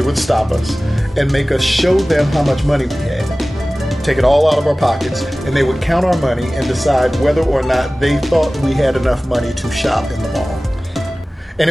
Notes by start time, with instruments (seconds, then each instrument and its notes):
Already playing: 808-style bass D2, supersaw synth A3 D4 E4 F4 D5, synth pluck D5
0.01 closed hi-hat
0.04 closed hi-hat
0.17 snare, closed hi-hat
0.29 808-style bass D2, supersaw synth A3 D4 E4 F4 D5, synth pluck D5
0.38 closed hi-hat
0.49 closed hi-hat
0.53 closed hi-hat
0.58 closed hi-hat
0.69 808-style bass D2, supersaw synth A3 D4 E4 F4 C5, synth pluck C5, snare
0.78 closed hi-hat
0.98 808-style bass C2, supersaw synth A3 C4 E4 G4 B4, synth pluck B4, kick, closed hi-hat
1.18 closed hi-hat
1.29 808-style bass C2, supersaw synth A3 C4 E4 G4 D5, synth pluck D5, kick, snare, closed hi-hat
1.34 closed hi-hat
1.38 closed hi-hat
1.59 808-style bass C2, supersaw synth A3 C4 E4 G4 C5, synth pluck C5, closed hi-hat
1.62 closed hi-hat
1.65 closed hi-hat
1.79 snare, closed hi-hat
1.90 808-style bass C2, supersaw synth A3 C4 E4 G4 C5, synth pluck C5
1.99 snare, closed hi-hat
2.10 808-style bass C2, supersaw synth A3 C4 E4 G4 A4, synth pluck A4, snare, closed hi-hat
2.14 closed hi-hat
2.19 808-style bass C2, supersaw synth A3 C4 E4 G4 D5, synth pluck D5, snare, closed hi-hat
2.32 snare
2.39 closed hi-hat
2.46 snare
2.50 808-style bass C2, supersaw synth A3 C4 E4 G4 C5, synth pluck C5
2.59 808-style bass C2, supersaw synth A3 D4 E4 G4 C5, synth pluck C5, kick, closed hi-hat, crash
2.79 closed hi-hat
2.90 808-style bass C2, supersaw synth A3 D4 E4 G4 E5, digital synth lead D5, synth pluck E5, snare, closed hi-hat
2.95 closed hi-hat
3.00 digital synth lead D5, closed hi-hat
3.20 808-style bass C2, supersaw synth A3 D4 E4 G4 D5, synth pluck D5, closed hi-hat
3.23 closed hi-hat
3.26 closed hi-hat
3.31 digital synth lead E5
3.40 snare, closed hi-hat
3.51 808-style bass C2, supersaw synth A3 D4 E4 G4 D5, synth pluck D5
3.60 digital synth lead E5, closed hi-hat
3.71 closed hi-hat
3.76 closed hi-hat
3.80 digital synth lead D5, closed hi-hat
3.91 808-style bass C2, supersaw synth A3 D4 E4 G4 C5, synth pluck C5, snare
4.00 closed hi-hat
4.20 808-style bass F2, supersaw synth A3 E4 F4 G4 C5, synth pluck C5, kick, closed hi-hat
4.40 closed hi-hat
4.51 808-style bass F2, supersaw synth A3 E4 F4 G4 E5, synth pluck E5, digital synth lead E5, snare, closed hi-hat
4.56 closed hi-hat
4.60 digital synth lead E5, closed hi-hat
4.81 808-style bass F2, supersaw synth A3 E4 F4 G4 D5, synth pluck D5, closed hi-hat
4.84 closed hi-hat
4.87 closed hi-hat
4.92 digital synth lead E5
5.01 snare, closed hi-hat
5.12 808-style bass F2, supersaw synth A3 E4 F4 G4 D5, digital synth lead C5, synth pluck D5
5.21 digital synth lead C5, snare, closed hi-hat
5.32 snare, closed hi-hat
5.37 closed hi-hat
5.41 closed hi-hat
5.52 808-style bass D2, supersaw synth A3 D4 E4 F4 C5, synth pluck C5
5.61 closed hi-hat
5.81 808-style bass D2, supersaw synth A3 D4 E4 F4 C5, synth pluck C5, kick, closed hi-hat
6.01 closed hi-hat
6.13 808-style bass D2, supersaw synth A3 D4 E4 F4 E5, digital synth lead D5, synth pluck E5, snare, closed hi-hat
6.17 closed hi-hat
6.22 digital synth lead D5, closed hi-hat
6.42 808-style bass D2, supersaw synth A3 D4 E4 F4 D5, synth pluck D5, closed hi-hat
6.46 closed hi-hat
6.49 closed hi-hat
6.53 digital synth lead E5
6.62 snare, closed hi-hat
6.73 808-style bass D2, supersaw synth A3 D4 E4 F4 D5, synth pluck D5
6.82 digital synth lead E5, closed hi-hat
6.93 closed hi-hat
6.98 closed hi-hat
7.02 closed hi-hat
7.13 808-style bass D2, supersaw synth A3 D4 E4 F4 C5, synth pluck C5, snare
7.22 closed hi-hat
7.42 808-style bass C2, supersaw synth A3 C4 E4 G4 B4, synth pluck B4, kick, closed hi-hat
7.63 digital synth lead A5, closed hi-hat
7.74 808-style bass C2, supersaw synth A3 C4 E4 G4 D5, synth pluck D5, digital synth lead G5, snare, closed hi-hat
7.78 closed hi-hat
7.83 closed hi-hat
8.03 808-style bass C2, supersaw synth A3 C4 E4 G4 C5, synth pluck C5, digital synth lead E5, closed hi-hat
8.06 closed hi-hat
8.10 closed hi-hat
8.23 snare, closed hi-hat
8.34 808-style bass C2, supersaw synth A3 C4 E4 G4 C5, synth pluck C5
8.43 snare, closed hi-hat
8.54 808-style bass C2, supersaw synth A3 C4 E4 G4 A4, synth pluck A4, snare, closed hi-hat
8.59 closed hi-hat
8.63 808-style bass C2, supersaw synth A3 C4 E4 G4 D5, synth pluck D5, digital synth lead G5, closed hi-hat
8.74 digital synth lead G5
8.83 open hi-hat
8.94 808-style bass C2, supersaw synth A3 C4 E4 G4 C5, synth pluck C5
9.03 808-style bass C2, supersaw synth A3 D4 E4 G4 C5, synth pluck C5, kick, closed hi-hat
9.24 closed hi-hat
9.35 808-style bass C2, supersaw synth A3 D4 E4 G4 E5, digital synth lead D5, synth pluck E5, snare, closed hi-hat
9.39 closed hi-hat
9.44 digital synth lead D5, closed hi-hat
9.64 808-style bass C2, supersaw synth A3 D4 E4 G4 D5, synth pluck D5, closed hi-hat
9.68 closed hi-hat
9.71 closed hi-hat
9.75 digital synth lead E5
9.84 snare, closed hi-hat
9.95 808-style bass C2, supersaw synth A3 D4 E4 G4 D5, synth pluck D5
10.04 digital synth lead E5, closed hi-hat
10.15 closed hi-hat
10.20 closed hi-hat
10.24 digital synth lead D5, closed hi-hat
10.35 808-style bass C2, supersaw synth A3 D4 E4 G4 C5, synth pluck C5, snare
10.44 closed hi-hat
10.64 808-style bass F2, supersaw synth A3 E4 F4 G4 C5, synth pluck C5, kick, closed hi-hat
10.85 closed hi-hat
10.96 808-style bass F2, supersaw synth A3 E4 F4 G4 E5, digital synth lead E5, synth pluck E5, snare, closed hi-hat
11.00 closed hi-hat
11.05 digital synth lead E5, closed hi-hat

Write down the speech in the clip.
would stop us and make us show them how much money we had. Take it all out of our pockets, and they would count our money and decide whether or not they thought we had enough money to shop in the mall. And